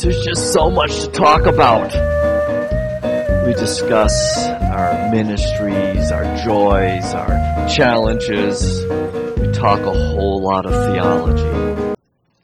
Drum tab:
SD |-ooo-oo-oo|-ooo-oo-oo|-ooo-oo-oo|-ooo-o-ooo|
BD |o---o-----|o---o-----|o---o-----|o---o-----|

SD |-ooo-oo-oo|-ooo-oo---|-ooo-oo-oo|-ooo------|
BD |o---o-----|o---o-----|o---o-----|o---o-----|

SD |-ooo-oo-o-|
BD |o---o-----|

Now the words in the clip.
there's just so much to talk about. We discuss our ministries, our joys, our challenges. We talk a whole lot of theology.